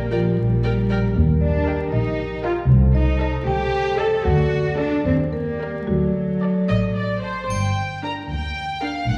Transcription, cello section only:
0, 0, Header, 1, 2, 480
1, 0, Start_track
1, 0, Key_signature, -2, "minor"
1, 0, Tempo, 517688
1, 1070, Time_signature, 6, 3, 24, 8
1, 3945, Tempo, 541516
1, 6825, Tempo, 525394
1, 8355, End_track
2, 0, Start_track
2, 0, Title_t, "Cello section"
2, 0, Program_c, 0, 48
2, 0, Note_on_c, 0, 58, 83
2, 97, Note_off_c, 0, 58, 0
2, 110, Note_on_c, 0, 53, 76
2, 344, Note_off_c, 0, 53, 0
2, 351, Note_on_c, 0, 55, 70
2, 1072, Note_off_c, 0, 55, 0
2, 1316, Note_on_c, 0, 62, 88
2, 1755, Note_off_c, 0, 62, 0
2, 1792, Note_on_c, 0, 63, 89
2, 2254, Note_off_c, 0, 63, 0
2, 2264, Note_on_c, 0, 65, 79
2, 2338, Note_off_c, 0, 65, 0
2, 2735, Note_on_c, 0, 63, 94
2, 3182, Note_off_c, 0, 63, 0
2, 3218, Note_on_c, 0, 67, 115
2, 3692, Note_off_c, 0, 67, 0
2, 3705, Note_on_c, 0, 69, 95
2, 3946, Note_on_c, 0, 66, 100
2, 3947, Note_off_c, 0, 69, 0
2, 4417, Note_off_c, 0, 66, 0
2, 4418, Note_on_c, 0, 62, 93
2, 4651, Note_off_c, 0, 62, 0
2, 4655, Note_on_c, 0, 60, 89
2, 4726, Note_off_c, 0, 60, 0
2, 4892, Note_on_c, 0, 58, 88
2, 5370, Note_off_c, 0, 58, 0
2, 5380, Note_on_c, 0, 54, 75
2, 6585, Note_off_c, 0, 54, 0
2, 6829, Note_on_c, 0, 43, 53
2, 7406, Note_off_c, 0, 43, 0
2, 7554, Note_on_c, 0, 38, 57
2, 8124, Note_off_c, 0, 38, 0
2, 8271, Note_on_c, 0, 45, 64
2, 8355, Note_off_c, 0, 45, 0
2, 8355, End_track
0, 0, End_of_file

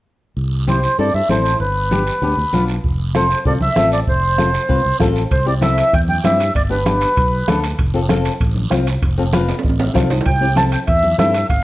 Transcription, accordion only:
0, 0, Header, 1, 2, 480
1, 0, Start_track
1, 0, Key_signature, 0, "major"
1, 0, Tempo, 308960
1, 573, Time_signature, 4, 2, 24, 8
1, 18070, End_track
2, 0, Start_track
2, 0, Title_t, "Accordion"
2, 0, Program_c, 0, 21
2, 1077, Note_on_c, 0, 72, 78
2, 1512, Note_off_c, 0, 72, 0
2, 1547, Note_on_c, 0, 74, 89
2, 1764, Note_off_c, 0, 74, 0
2, 1782, Note_on_c, 0, 76, 89
2, 2001, Note_off_c, 0, 76, 0
2, 2022, Note_on_c, 0, 72, 80
2, 2464, Note_off_c, 0, 72, 0
2, 2488, Note_on_c, 0, 71, 85
2, 4109, Note_off_c, 0, 71, 0
2, 4904, Note_on_c, 0, 72, 83
2, 5346, Note_off_c, 0, 72, 0
2, 5385, Note_on_c, 0, 74, 85
2, 5491, Note_off_c, 0, 74, 0
2, 5630, Note_on_c, 0, 76, 95
2, 6070, Note_off_c, 0, 76, 0
2, 6108, Note_on_c, 0, 74, 79
2, 6213, Note_off_c, 0, 74, 0
2, 6352, Note_on_c, 0, 72, 83
2, 7723, Note_off_c, 0, 72, 0
2, 8262, Note_on_c, 0, 72, 85
2, 8483, Note_off_c, 0, 72, 0
2, 8508, Note_on_c, 0, 74, 81
2, 8613, Note_off_c, 0, 74, 0
2, 8743, Note_on_c, 0, 76, 88
2, 9227, Note_on_c, 0, 79, 96
2, 9235, Note_off_c, 0, 76, 0
2, 9333, Note_off_c, 0, 79, 0
2, 9467, Note_on_c, 0, 79, 94
2, 9685, Note_off_c, 0, 79, 0
2, 9707, Note_on_c, 0, 76, 92
2, 10149, Note_off_c, 0, 76, 0
2, 10188, Note_on_c, 0, 74, 93
2, 10294, Note_off_c, 0, 74, 0
2, 10425, Note_on_c, 0, 71, 80
2, 11799, Note_off_c, 0, 71, 0
2, 15939, Note_on_c, 0, 79, 98
2, 16420, Note_on_c, 0, 81, 92
2, 16432, Note_off_c, 0, 79, 0
2, 16527, Note_off_c, 0, 81, 0
2, 16664, Note_on_c, 0, 79, 90
2, 16770, Note_off_c, 0, 79, 0
2, 16895, Note_on_c, 0, 76, 89
2, 17341, Note_off_c, 0, 76, 0
2, 17380, Note_on_c, 0, 76, 86
2, 17823, Note_off_c, 0, 76, 0
2, 17859, Note_on_c, 0, 77, 89
2, 18070, Note_off_c, 0, 77, 0
2, 18070, End_track
0, 0, End_of_file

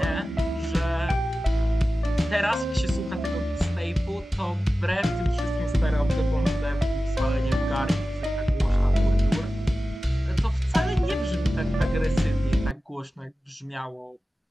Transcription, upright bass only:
0, 0, Header, 1, 3, 480
1, 0, Start_track
1, 0, Key_signature, -1, "minor"
1, 0, Tempo, 714286
1, 19, Time_signature, 4, 2, 24, 8
1, 8540, End_track
2, 0, Start_track
2, 0, Title_t, "Upright bass"
2, 0, Program_c, 0, 32
2, 23, Note_on_c, 0, 38, 93
2, 477, Note_off_c, 0, 38, 0
2, 503, Note_on_c, 0, 36, 88
2, 729, Note_off_c, 0, 36, 0
2, 745, Note_on_c, 0, 34, 81
2, 970, Note_off_c, 0, 34, 0
2, 979, Note_on_c, 0, 33, 92
2, 1435, Note_off_c, 0, 33, 0
2, 1458, Note_on_c, 0, 39, 89
2, 1915, Note_off_c, 0, 39, 0
2, 1946, Note_on_c, 0, 38, 89
2, 2399, Note_off_c, 0, 38, 0
2, 2422, Note_on_c, 0, 41, 88
2, 2794, Note_off_c, 0, 41, 0
2, 2903, Note_on_c, 0, 43, 91
2, 3275, Note_off_c, 0, 43, 0
2, 3383, Note_on_c, 0, 34, 96
2, 3837, Note_off_c, 0, 34, 0
2, 3865, Note_on_c, 0, 33, 98
2, 4319, Note_off_c, 0, 33, 0
2, 4345, Note_on_c, 0, 31, 92
2, 4798, Note_off_c, 0, 31, 0
2, 4824, Note_on_c, 0, 33, 89
2, 5278, Note_off_c, 0, 33, 0
2, 5304, Note_on_c, 0, 31, 94
2, 5758, Note_off_c, 0, 31, 0
2, 5782, Note_on_c, 0, 30, 116
2, 6237, Note_off_c, 0, 30, 0
2, 6263, Note_on_c, 0, 32, 85
2, 6635, Note_off_c, 0, 32, 0
2, 6743, Note_on_c, 0, 36, 90
2, 7198, Note_off_c, 0, 36, 0
2, 7225, Note_on_c, 0, 34, 97
2, 7451, Note_off_c, 0, 34, 0
2, 7464, Note_on_c, 0, 37, 81
2, 7690, Note_off_c, 0, 37, 0
2, 7702, Note_on_c, 0, 29, 110
2, 8157, Note_off_c, 0, 29, 0
2, 8183, Note_on_c, 0, 31, 95
2, 8540, Note_off_c, 0, 31, 0
2, 8540, End_track
3, 0, Start_track
3, 0, Title_t, "Muted upright bass strokes"
3, 2817, Note_on_c, 9, 29, 45
3, 2885, Note_off_c, 9, 29, 0
3, 3296, Note_on_c, 9, 29, 42
3, 3363, Note_off_c, 9, 29, 0
3, 6657, Note_on_c, 9, 29, 49
3, 6724, Note_off_c, 9, 29, 0
3, 8540, End_track
0, 0, End_of_file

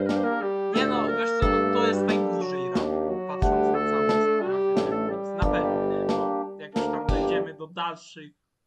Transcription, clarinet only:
0, 0, Header, 1, 2, 480
1, 0, Start_track
1, 0, Key_signature, -2, "minor"
1, 0, Tempo, 667408
1, 1018, Time_signature, 3, 2, 24, 8
1, 5963, End_track
2, 0, Start_track
2, 0, Title_t, "Clarinet"
2, 0, Program_c, 0, 71
2, 44, Note_on_c, 0, 70, 67
2, 113, Note_on_c, 0, 72, 92
2, 124, Note_off_c, 0, 70, 0
2, 169, Note_on_c, 0, 70, 101
2, 179, Note_off_c, 0, 72, 0
2, 300, Note_on_c, 0, 67, 99
2, 311, Note_off_c, 0, 70, 0
2, 531, Note_on_c, 0, 69, 98
2, 542, Note_off_c, 0, 67, 0
2, 773, Note_off_c, 0, 69, 0
2, 777, Note_on_c, 0, 70, 95
2, 1001, Note_off_c, 0, 70, 0
2, 1016, Note_on_c, 0, 69, 111
2, 1351, Note_off_c, 0, 69, 0
2, 1376, Note_on_c, 0, 67, 84
2, 1731, Note_on_c, 0, 66, 87
2, 1742, Note_off_c, 0, 67, 0
2, 2022, Note_off_c, 0, 66, 0
2, 2157, Note_on_c, 0, 67, 55
2, 2207, Note_on_c, 0, 66, 84
2, 2218, Note_off_c, 0, 67, 0
2, 2459, Note_on_c, 0, 67, 106
2, 2470, Note_off_c, 0, 66, 0
2, 2693, Note_on_c, 0, 69, 103
2, 2704, Note_off_c, 0, 67, 0
2, 3169, Note_off_c, 0, 69, 0
2, 3173, Note_on_c, 0, 67, 104
2, 3510, Note_off_c, 0, 67, 0
2, 3531, Note_on_c, 0, 69, 77
2, 3646, Note_off_c, 0, 69, 0
2, 3669, Note_on_c, 0, 67, 83
2, 4837, Note_off_c, 0, 67, 0
2, 5101, Note_on_c, 0, 67, 85
2, 5324, Note_off_c, 0, 67, 0
2, 5963, End_track
0, 0, End_of_file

